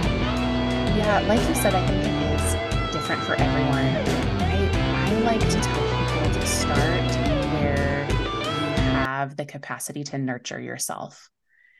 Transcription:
0.03 E1 E2 E3, kick, ride
0.07 D5
0.21 B1 B2 B3 E5
0.37 ride
0.70 ride
0.87 E1 E2 E3, kick
1.03 ride
1.11 D5
1.37 B1 B2 B3, kick, snare, ride
1.55 G5, snare
1.71 E5, ride
1.88 D2 D3 D4 D5, kick
2.04 E5, ride
2.21 E1 E2
2.38 ride
2.71 kick, ride
3.05 ride
3.39 C2 C3 C4, kick, ride
3.73 ride
3.89 E1 E2
4.06 B1 B2 B3, snare, ride
4.22 G1 G2 G3, kick
4.39 E1 E2 G4, ride
4.73 C2 C3 C4 E4, kick, ride
4.93 G4
5.07 E1 E2 A4, ride
5.25 G4
5.41 E1 E2 E3 A4, kick, ride
5.58 B1 B2 B3 B4
5.74 A4, ride
5.92 B4
6.08 D5, ride
6.25 E1 E2 E3 B4, kick
6.41 D5, ride
6.61 E5
6.75 B1 B2 B3 E5, kick, snare, ride
7.09 ride
7.26 D2 D3 D4, kick
7.42 ride
7.59 E1 E2
7.77 ride
8.10 B4, kick, ride
8.26 D5
8.41 E5, ride
8.77 C2 C3 C4, kick, ride

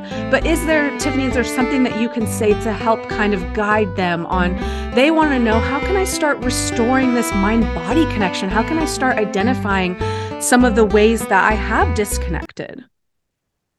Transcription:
0.11 A1 A3 C4
0.41 A1 B3 G4
0.71 A3
1.01 G1 C4 G4
1.31 D2 A3 D4
1.61 A1 A4
1.91 D4
2.20 G1 G3 B3
2.51 G1 A3 G4
2.80 B3
3.11 E1 G4
3.41 B1 B3
3.71 G1 B4
4.02 D4
4.32 C2 G3 C4
4.57 B3
4.62 C2 A3 G4
4.92 C4
5.22 B1 B3 G4
5.52 E2 C4 B4
5.82 C2 B4
6.12 E4
6.42 G1 B3 D4
6.72 G1 G4
7.02 B3 E4
7.31 E1 G4
7.61 B1 B3
7.90 G1 B4
8.20 D4
8.50 A1 A3 B3
8.79 A1 G4
8.97 A3
9.11 C4
9.39 G1 G3 G4
9.70 D2 A3
10.00 G2 A4
10.31 D4
10.59 C2 G3 C4
10.90 C2 A3 G4
11.21 B3
11.49 B1 G4
11.81 E2 B3
12.11 C2 B4
12.42 E4

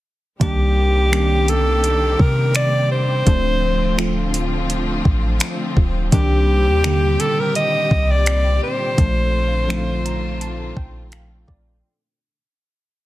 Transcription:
0.40 C2 D#3 G3 A#3 C4 D4 G4, kick, closed hi-hat
1.11 D#3 G3 A#3 C#4, finger snap, closed hi-hat
1.20 D4
1.48 A4, closed hi-hat
1.84 closed hi-hat
2.19 C3 A#4, kick
2.55 D5, finger snap, closed hi-hat
2.92 C5
3.26 D1 D3 F3 A3 C4 D4 F4, kick, closed hi-hat
3.97 F3 A3 C4 F4, finger snap, closed hi-hat
4.34 closed hi-hat
4.70 closed hi-hat
5.05 A1, kick
5.40 finger snap, closed hi-hat
5.77 D1, kick
6.12 C2 A#2 C3 D#3 G3 A#3 D4 G4, kick, closed hi-hat
6.67 D#2
6.83 D3 D#3 G3 A#3, finger snap, closed hi-hat
7.20 A4, closed hi-hat
7.39 A#4
7.55 D#5, closed hi-hat
7.91 C2, kick
8.11 D5
8.26 finger snap, closed hi-hat
8.63 C5
8.97 A#1 D3 F3 A3 C4 D4 F4, kick, closed hi-hat
9.68 F3 A3 C4 D#4, finger snap, closed hi-hat
9.77 F4
10.05 A#5, closed hi-hat
10.41 A5, closed hi-hat
10.76 A#1 G5, kick
11.12 F5, finger snap, closed hi-hat
11.48 A#1 D5, kick

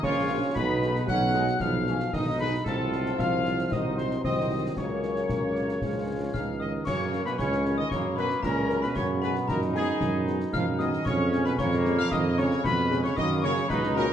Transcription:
0.03 A#1 C#3 F4 C#5 C#6, concert bass drum, snare
0.29 A#3 C#4 F#4
0.55 B1 B2 D#4 B4 B5, concert bass drum, snare, crash
0.82 G#3 D#4 G#4, snare
0.95 snare
1.08 B1 F#3 C#4 F#5 F#6, concert bass drum, snare
1.34 G#3 D#4 G#4, snare
1.47 snare
1.60 B1 F3 B3 F5 F6, concert bass drum, snare
1.87 G#3 C#4 D#4 G#4, snare
2.00 snare
2.13 B1 D#3 D#4 D#5 D#6, concert bass drum, snare
2.39 B2 G#3 D#4 G#4 B4 B5
2.64 C2 A2 F#3 D#4 F4 A4 C5 A5, concert bass drum, snare, crash
2.92 snare
3.06 snare
3.18 C2 F3 F5 F6, concert bass drum, snare
3.45 snare
3.59 snare
3.71 C2 D#3 F#3 D#4 C5 D#5 D#6, concert bass drum, snare
3.97 C3 C5 C6, snare
4.11 snare
4.24 C2 D#3 F#3 C4 D#4 C5 D#5 D#6, concert bass drum, snare
4.75 C#2 C#3 F#3 A#3 C#4 A#4 C#5 C#6, concert bass drum, snare, crash
5.03 snare
5.16 snare
5.29 C#2 A#3, concert bass drum, snare
5.56 snare
5.69 snare
5.81 C#2 F3 C#4 F4 G#4, concert bass drum, snare
6.33 C#2 F3 D#4 F5 F6, concert bass drum, snare
6.60 D#3 D#5 D#6
6.85 F#2 C#3 A#3 C#5 C#6, concert bass drum, snare, crash
7.12 F#3 C#4 A#4, snare
7.25 B2 B4 B5, snare
7.38 C#2 C#3 C#4 C#5 C#6, concert bass drum, snare
7.52 snare
7.65 F#3 C#4 A#4, snare
7.78 D#3 D#5 D#6
7.90 F#2 C#3 A#3 C#5 C#6, concert bass drum, snare
8.16 B2 F#3 C#4 A#4 B4 B5, snare
8.30 snare
8.43 C#2 A#2 C#4 A#4 A#5, concert bass drum, snare
8.69 F#3 C#4 A#4, snare
8.82 B2 B4 B5, snare
8.96 F#2 C#3 B3 C#5 C#6, concert bass drum, snare, crash
9.22 B2 G#3 B3 G#4 B4 B5, snare
9.36 snare
9.48 F#2 A#2 D#4 A#4 A#5, concert bass drum, snare
9.62 snare
9.73 G#2 G#3 B3 G#4 G#5, snare
10.01 F#2, concert bass drum, snare
10.27 G#3 B3 G#4, snare
10.40 snare
10.53 F#2 F3 F5 F6, concert bass drum, snare
10.79 D#3 G#3 B3 G#4 D#5 D#6, snare
10.93 snare
11.05 F2 C#3 C#4 C#5 C#6, concert bass drum, snare, crash
11.32 G#3 C#4 G#4, snare
11.45 B2 B4 B5, snare
11.58 F2 C#3 A#3 C#5 C#6, concert bass drum, snare
11.72 snare
11.85 G#3 C#4 G#4, snare
11.98 F3 F5 F6
12.11 F2 D#3 D#5 D#6, concert bass drum, snare
12.38 C#3 G#3 C#4 G#4 C#5 C#6, snare
12.52 snare
12.64 F2 B2 G#3 B4 B5, concert bass drum, snare
12.91 G#3 C#4 G#4, snare
13.03 C#3 C#5 C#6, snare
13.16 F#2 D#3 A#3 D#5 D#6, concert bass drum, snare, crash
13.42 C#3 A#3 C#4 F#4 C#5 C#6, snare
13.57 snare
13.69 C#2 B2 D#4 B4 B5, concert bass drum, snare
13.83 snare
13.95 A#2 A#3 C#4 F#4 A#4 A#5, snare

